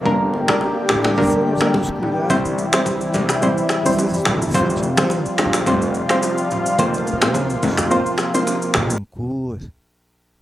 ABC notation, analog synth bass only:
X:1
M:4/4
L:1/16
Q:"Swing 16ths" 1/4=107
K:Cmix
V:1 name="Analog synth bass" clef=bass
G,,,3 z3 A,,,2 G,,,3 z4 z | C,,3 z3 C,,3 z4 z G,,,2 | F,,,3 z3 G,,,2 F,,,3 z4 z | F,,,3 z3 F,,,3 z4 z F,,,2 |]